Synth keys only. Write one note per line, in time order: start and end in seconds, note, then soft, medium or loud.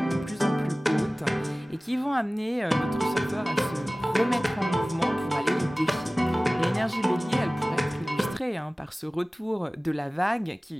0.00 0.20 E3 medium
0.00 0.20 G3 medium
0.00 0.20 C4 medium
0.00 0.20 G4 medium
0.40 0.63 D3 medium
0.40 0.63 A3 medium
0.40 0.63 B3 medium
0.40 0.63 G4 loud
0.86 1.07 D3 medium
0.86 1.07 A3 medium
0.86 1.07 B3 medium
0.86 1.07 G4 medium
1.27 1.50 D3 medium
1.27 1.50 A3 medium
1.27 1.50 B3 medium
1.27 1.50 G4 medium
2.71 3.52 D3 medium
2.71 3.52 A3 medium
2.71 3.52 B3 medium
2.71 3.52 G4 loud
3.58 3.85 E3 medium
3.58 3.85 G3 medium
3.58 3.85 C4 medium
3.58 3.85 G4 medium
4.15 4.38 E3 medium
4.15 4.38 G3 medium
4.15 4.38 C4 medium
4.15 4.38 G4 medium
4.61 4.81 E3 medium
4.61 4.81 G3 medium
4.61 4.81 C4 medium
4.61 4.82 G4 medium
5.02 5.24 D3 medium
5.02 5.25 A3 medium
5.02 5.25 B3 medium
5.02 5.25 G4 loud
5.47 5.68 D3 medium
5.47 5.68 A3 medium
5.47 5.68 B3 medium
5.47 5.68 G4 medium
5.88 6.11 D3 medium
5.88 6.11 A3 medium
5.88 6.11 B3 medium
5.88 6.11 G4 medium
6.17 6.44 E3 medium
6.17 6.44 G3 medium
6.17 6.44 B3 medium
6.17 6.44 F#4 loud
6.45 6.68 E3 medium
6.45 6.69 G3 medium
6.45 6.69 B3 medium
6.45 6.69 F#4 medium
7.03 7.30 E3 medium
7.03 7.30 G3 medium
7.03 7.31 B3 medium
7.03 7.31 F#4 medium
7.32 8.13 D3 medium
7.32 8.13 A3 medium
7.32 8.13 B3 medium
7.32 8.13 G4 loud
8.19 8.37 E3 medium
8.19 8.37 G3 medium
8.19 8.37 C4 medium
8.19 8.37 G4 medium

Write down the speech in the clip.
de plus en plus hautes et qui vont amener euh, notre surfeur à se remettre en mouvement pour aller les défier. Et l'énergie bélier, elle pourrait être illustrée hein, par ce retour de la vague qui